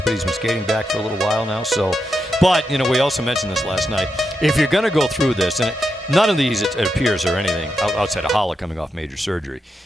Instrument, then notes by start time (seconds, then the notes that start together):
synth pluck
0.07 B4
0.28 C#5
0.48 D#5
0.69 E5
0.90 D#5
1.20 C#5
1.30 D#5
1.72 B4
1.93 C#5
2.13 D#5
2.33 E5
2.54 D#5
2.85 C#5
2.94 D#5
3.36 D#5
3.56 C#5
3.78 D#5
3.98 E5
4.19 D#5
4.49 C#5
4.58 D#5
5.01 D#5
5.20 C#5
5.41 D#5
5.62 E5
5.82 D#5
6.13 C#5
6.24 D#5
6.64 B4
6.85 C#5
7.06 D#5
7.27 E5
7.48 D#5
7.78 C#5
7.88 D#5
8.29 B4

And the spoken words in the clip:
But he's been skating back for a little while now. So, but you know, we also mentioned this last night. If you're going to go through this, and none of these, it, appears, are anything outside of Haula coming off major surgery.